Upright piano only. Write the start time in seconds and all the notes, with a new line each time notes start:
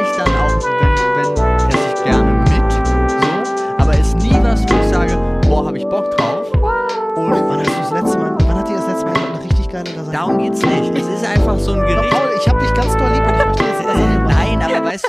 Already playing: G3 B3 D4 E4 A4
0.98 F#4 B4
1.23 A4 D5
1.38 B4 E5
1.74 A4 D5
1.97 F#4 B4
2.08 G3 A3 C4 E4 A4
4.30 G3 A3 C4 E4 F#5
4.70 F3 A#3 C4 D#4 G#4
5.43 G3 B3 D4 E4 A4
7.27 G3 B3 D4 E4 G4
8.02 G3 A3 C4 E4 A4
10.26 G3 A3 C4 E4 G4
10.63 F3 A#3 C4 D#4 G4
10.72 G#4
11.36 G3 B3 D4 E4 A4
12.83 F#4 B4
13.09 A4 D5
13.23 B4 E5
13.59 A4 D5
13.83 F#4 B4
13.93 G3 A3 C4 E4 A4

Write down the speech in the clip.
ich dann auch, wenn, wenn, esse ich gerne mit, so, aber ist nie was, wo ich sage, boah, habe ich Bock drauf. Und Wann hast du das letzte Mal, wann hat dir das letzte Mal jemand eine richtig geile Lasagne darum gemacht? geht's nicht. Es ist einfach so ein Doch, Gericht. Paul, ich hab dich ganz doll lieb und ich möchte jetzt eine Lasagne machen. Nein, aber weißt